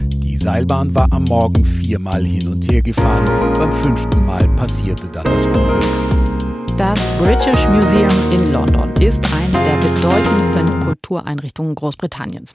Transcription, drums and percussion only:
0.11 closed hi-hat medium
0.41 closed hi-hat medium
0.69 closed hi-hat medium
0.98 kick medium
0.98 closed hi-hat medium
1.26 closed hi-hat medium
1.41 closed hi-hat soft
1.55 kick medium
1.55 closed hi-hat medium
1.84 closed hi-hat medium
2.12 closed hi-hat medium
2.41 closed hi-hat medium
2.69 kick medium
2.69 closed hi-hat medium
2.98 kick medium
2.98 closed hi-hat medium
3.27 closed hi-hat medium
3.55 closed hi-hat medium
3.83 closed hi-hat medium
3.98 closed hi-hat soft
4.12 kick medium
4.12 closed hi-hat medium
4.40 kick medium
4.40 closed hi-hat medium
4.69 closed hi-hat medium
4.97 closed hi-hat medium
5.26 closed hi-hat medium
5.54 kick medium
5.54 closed hi-hat medium
5.82 snare medium
5.82 clap medium
5.82 closed hi-hat medium
6.11 kick medium
6.11 closed hi-hat medium
6.26 closed hi-hat soft
6.40 closed hi-hat medium
6.68 closed hi-hat medium
6.96 snare medium
6.96 clap medium
6.96 closed hi-hat medium
7.25 kick medium
7.25 closed hi-hat medium
7.54 kick loud
7.54 closed hi-hat medium
7.82 closed hi-hat medium
8.10 snare medium
8.10 clap medium
8.10 closed hi-hat medium
8.39 closed hi-hat medium
8.54 closed hi-hat soft
8.68 kick medium
8.68 closed hi-hat medium
8.96 kick medium
8.96 closed hi-hat medium
9.25 snare medium
9.25 clap medium
9.25 closed hi-hat medium
9.53 closed hi-hat medium
9.82 snare soft
9.82 closed hi-hat medium
9.96 snare soft
10.10 snare medium
10.10 closed hi-hat medium
10.24 snare soft
10.39 closed hi-hat medium
10.39 high tom medium
10.53 closed hi-hat soft
10.53 high tom medium
10.67 closed hi-hat medium
10.67 high tom medium
10.81 mid tom soft

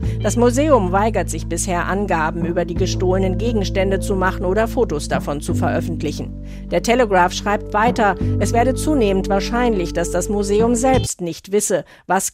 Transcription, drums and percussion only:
0.03 cabasa soft
0.55 cabasa soft
0.71 cabasa soft
1.24 cabasa soft
1.39 cabasa soft
1.57 cabasa soft
1.91 cabasa soft
2.08 cabasa soft
2.26 cabasa soft
2.41 low conga medium
2.60 cabasa soft
2.76 cabasa soft
3.28 cabasa soft
3.44 cabasa soft
3.96 cabasa soft
4.12 cabasa soft
4.30 cabasa soft
4.64 cabasa soft
4.80 cabasa soft
4.98 cabasa soft
5.14 low conga medium
5.32 cabasa soft
5.48 cabasa soft
6.01 cabasa soft
6.16 cabasa soft
6.69 cabasa soft
6.85 cabasa soft
7.03 cabasa soft
7.37 cabasa soft
7.53 cabasa soft
7.71 cabasa soft
7.87 low conga medium
8.05 cabasa soft
8.21 cabasa soft
8.74 cabasa soft
8.89 cabasa soft
9.08 cabasa soft
9.42 cabasa soft
9.58 cabasa soft
9.76 cabasa soft
10.10 cabasa soft
10.26 cabasa soft
10.44 cabasa soft
10.60 low conga medium
10.78 cabasa soft
10.94 kick loud
10.94 cabasa medium

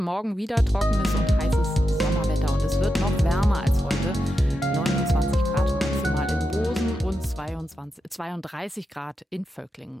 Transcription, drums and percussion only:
0.57 kick loud
0.57 closed hi-hat medium
0.69 closed hi-hat soft
0.81 closed hi-hat medium
0.93 closed hi-hat soft
1.05 snare loud
1.05 closed hi-hat medium
1.17 closed hi-hat medium
1.29 kick medium
1.29 closed hi-hat medium
1.41 closed hi-hat medium
1.52 kick medium
1.52 closed hi-hat medium
1.64 closed hi-hat medium
1.76 kick medium
1.76 closed hi-hat medium
1.88 closed hi-hat medium
2.00 snare loud
2.00 closed hi-hat medium
2.12 closed hi-hat soft
2.24 closed hi-hat medium
2.36 closed hi-hat soft
2.48 closed hi-hat medium
2.60 closed hi-hat soft
2.72 closed hi-hat medium
2.84 closed hi-hat soft
2.95 snare loud
2.95 closed hi-hat medium
3.07 closed hi-hat medium
3.19 kick medium
3.19 closed hi-hat medium
3.31 closed hi-hat medium
3.43 kick medium
3.43 closed hi-hat medium
3.55 closed hi-hat medium
3.67 kick medium
3.67 closed hi-hat medium
3.79 closed hi-hat medium
3.91 snare loud
3.91 closed hi-hat medium
4.03 closed hi-hat soft
4.15 closed hi-hat medium
4.26 closed hi-hat soft
4.38 kick loud
4.38 closed hi-hat medium
4.50 closed hi-hat soft
4.62 closed hi-hat medium
4.74 closed hi-hat soft
4.86 snare loud
4.86 closed hi-hat medium
4.98 closed hi-hat medium
5.10 kick medium
5.10 closed hi-hat medium
5.22 closed hi-hat medium
5.33 kick medium
5.33 closed hi-hat medium
5.45 closed hi-hat medium
5.57 kick medium
5.57 closed hi-hat medium
5.69 closed hi-hat medium
5.81 snare loud
5.81 closed hi-hat medium
5.93 closed hi-hat soft
6.05 closed hi-hat medium
6.17 closed hi-hat soft
6.29 closed hi-hat medium
6.41 closed hi-hat soft
6.53 closed hi-hat medium
6.65 closed hi-hat soft
6.76 snare loud
6.76 closed hi-hat medium
6.88 closed hi-hat medium
7.00 kick loud
7.00 closed hi-hat medium
7.12 closed hi-hat medium
7.24 kick medium
7.24 closed hi-hat medium
7.36 closed hi-hat medium
7.48 kick medium
7.48 closed hi-hat medium
7.60 closed hi-hat medium
7.72 closed hi-hat medium
7.72 high tom medium
7.84 closed hi-hat soft
7.84 mid tom medium
7.95 closed hi-hat medium
7.95 mid tom medium
8.07 closed hi-hat soft
8.07 floor tom medium

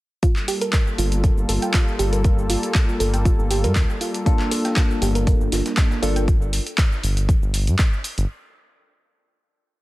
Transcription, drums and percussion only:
0.23 kick loud
0.23 closed hi-hat medium
0.23 shaker soft
0.36 clap soft
0.36 shaker soft
0.48 open hi-hat loud
0.48 shaker medium
0.61 closed hi-hat medium
0.61 shaker soft
0.73 kick loud
0.73 clap loud
0.73 closed hi-hat medium
0.73 shaker soft
0.87 shaker soft
0.98 open hi-hat medium
0.98 shaker medium
1.12 closed hi-hat medium
1.12 shaker soft
1.24 kick loud
1.24 closed hi-hat medium
1.24 shaker soft
1.38 shaker soft
1.49 open hi-hat loud
1.49 shaker medium
1.62 closed hi-hat medium
1.62 shaker soft
1.74 kick loud
1.74 clap loud
1.74 closed hi-hat medium
1.74 shaker soft
1.88 shaker soft
1.99 open hi-hat medium
1.99 shaker medium
2.13 closed hi-hat medium
2.13 shaker soft
2.24 kick loud
2.24 closed hi-hat medium
2.24 shaker soft
2.38 shaker soft
2.50 open hi-hat loud
2.50 shaker medium
2.63 closed hi-hat medium
2.63 shaker soft
2.75 kick loud
2.75 clap loud
2.75 closed hi-hat medium
2.75 shaker soft
2.89 shaker soft
3.00 open hi-hat loud
3.00 shaker medium
3.14 closed hi-hat medium
3.14 shaker soft
3.25 kick loud
3.25 closed hi-hat medium
3.25 shaker soft
3.39 shaker soft
3.51 open hi-hat loud
3.51 shaker medium
3.64 closed hi-hat medium
3.64 shaker soft
3.75 kick loud
3.75 clap loud
3.75 closed hi-hat medium
3.75 shaker soft
3.90 shaker soft
4.01 open hi-hat medium
4.01 shaker medium
4.14 closed hi-hat medium
4.14 shaker soft
4.26 kick loud
4.26 closed hi-hat soft
4.26 closed hi-hat medium
4.26 shaker soft
4.39 clap soft
4.39 shaker soft
4.51 closed hi-hat medium
4.51 open hi-hat loud
4.51 shaker medium
4.65 snare soft
4.65 closed hi-hat medium
4.65 shaker soft
4.76 kick loud
4.76 snare loud
4.76 clap loud
4.76 closed hi-hat medium
4.76 shaker soft
4.91 shaker soft
5.02 closed hi-hat medium
5.02 open hi-hat medium
5.02 shaker medium
5.15 closed hi-hat medium
5.15 shaker soft
5.27 kick loud
5.27 closed hi-hat soft
5.27 closed hi-hat medium
5.27 shaker soft
5.41 shaker soft
5.52 snare soft
5.52 closed hi-hat medium
5.52 open hi-hat loud
5.52 shaker medium
5.66 snare soft
5.66 closed hi-hat medium
5.66 shaker soft
5.77 kick loud
5.77 snare loud
5.77 clap loud
5.77 closed hi-hat medium
5.77 shaker soft
5.91 snare medium
5.91 shaker soft
6.03 closed hi-hat medium
6.03 open hi-hat loud
6.03 shaker medium
6.16 closed hi-hat medium
6.16 shaker soft
6.28 kick loud
6.28 closed hi-hat soft
6.28 shaker soft
6.42 shaker soft
6.53 open hi-hat loud
6.53 shaker medium
6.67 closed hi-hat medium
6.67 shaker soft
6.78 kick loud
6.78 clap loud
6.78 closed hi-hat medium
6.78 shaker soft
6.92 shaker soft
7.04 open hi-hat loud
7.04 shaker medium
7.17 closed hi-hat medium
7.17 shaker soft
7.29 kick loud
7.29 closed hi-hat soft
7.29 shaker soft
7.43 shaker soft
7.54 open hi-hat loud
7.54 shaker medium
7.67 closed hi-hat medium
7.67 shaker soft
7.79 kick loud
7.79 clap loud
7.79 closed hi-hat soft
7.79 shaker soft
7.93 shaker soft
8.04 open hi-hat loud
8.04 shaker medium
8.18 closed hi-hat medium
8.18 shaker soft

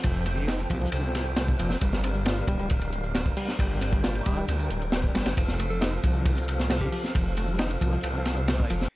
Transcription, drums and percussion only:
0.03 kick loud
0.03 closed hi-hat soft
0.03 ride medium
0.15 closed hi-hat soft
0.26 closed hi-hat medium
0.26 ride medium
0.37 closed hi-hat soft
0.48 snare loud
0.48 closed hi-hat soft
0.48 ride medium
0.60 closed hi-hat soft
0.60 ride soft
0.70 kick medium
0.70 closed hi-hat medium
0.70 ride medium
0.82 closed hi-hat soft
0.92 closed hi-hat soft
0.92 ride medium
1.04 closed hi-hat soft
1.15 snare soft
1.15 closed hi-hat medium
1.15 ride medium
1.26 closed hi-hat soft
1.37 snare loud
1.37 closed hi-hat soft
1.37 ride medium
1.48 kick medium
1.48 closed hi-hat soft
1.59 closed hi-hat medium
1.59 ride medium
1.70 snare soft
1.70 closed hi-hat soft
1.81 kick loud
1.81 closed hi-hat soft
1.81 ride medium
1.93 snare medium
1.93 closed hi-hat soft
2.04 closed hi-hat medium
2.04 ride medium
2.15 closed hi-hat soft
2.26 snare loud
2.26 closed hi-hat soft
2.26 ride medium
2.37 closed hi-hat soft
2.47 kick medium
2.47 closed hi-hat medium
2.47 ride medium
2.59 closed hi-hat soft
2.70 kick loud
2.70 closed hi-hat soft
2.70 ride medium
2.82 closed hi-hat soft
2.82 ride soft
2.93 closed hi-hat medium
3.04 closed hi-hat soft
3.15 snare loud
3.15 closed hi-hat soft
3.15 ride medium
3.26 kick medium
3.26 closed hi-hat soft
3.37 closed hi-hat medium
3.37 open hi-hat medium
3.48 snare soft
3.48 closed hi-hat soft
3.59 kick loud
3.59 closed hi-hat soft
3.59 ride medium
3.70 closed hi-hat soft
3.81 closed hi-hat medium
3.81 ride medium
3.93 kick medium
3.93 closed hi-hat soft
4.04 snare loud
4.04 closed hi-hat soft
4.04 ride medium
4.15 closed hi-hat soft
4.15 ride soft
4.26 kick medium
4.26 closed hi-hat medium
4.26 ride medium
4.37 closed hi-hat soft
4.48 closed hi-hat soft
4.48 ride medium
4.60 closed hi-hat soft
4.70 closed hi-hat medium
4.82 closed hi-hat soft
4.92 snare loud
4.92 closed hi-hat soft
4.92 ride medium
5.04 kick medium
5.04 closed hi-hat soft
5.15 snare medium
5.15 closed hi-hat medium
5.15 ride medium
5.26 snare loud
5.26 closed hi-hat soft
5.26 ride medium
5.37 kick loud
5.37 closed hi-hat soft
5.37 ride medium
5.48 snare soft
5.48 closed hi-hat soft
5.59 closed hi-hat medium
5.59 ride medium
5.71 closed hi-hat soft
5.82 snare loud
5.82 closed hi-hat soft
5.82 ride medium
5.93 closed hi-hat soft
6.03 kick medium
6.03 closed hi-hat medium
6.03 ride medium
6.15 closed hi-hat soft
6.25 kick loud
6.25 closed hi-hat soft
6.25 ride medium
6.37 closed hi-hat soft
6.37 ride soft
6.48 closed hi-hat medium
6.48 ride medium
6.59 snare medium
6.59 closed hi-hat soft
6.70 snare loud
6.70 closed hi-hat soft
6.70 ride medium
6.81 kick medium
6.81 closed hi-hat soft
6.93 closed hi-hat medium
6.93 open hi-hat medium
7.04 snare soft
7.04 closed hi-hat soft
7.15 kick loud
7.15 closed hi-hat soft
7.15 ride medium
7.26 closed hi-hat soft
7.37 closed hi-hat medium
7.37 ride medium
7.48 closed hi-hat soft
7.59 snare loud
7.59 closed hi-hat soft
7.59 ride medium
7.70 closed hi-hat soft
7.70 ride soft
7.81 kick medium
7.81 closed hi-hat medium
7.81 ride medium
7.93 closed hi-hat soft
8.03 closed hi-hat soft
8.03 ride medium
8.15 closed hi-hat soft
8.25 snare soft
8.25 closed hi-hat medium
8.25 ride medium
8.37 closed hi-hat soft
8.48 snare loud
8.48 closed hi-hat soft
8.48 ride medium
8.59 kick medium
8.59 closed hi-hat soft
8.70 closed hi-hat medium
8.70 ride medium
8.81 snare soft
8.81 closed hi-hat soft

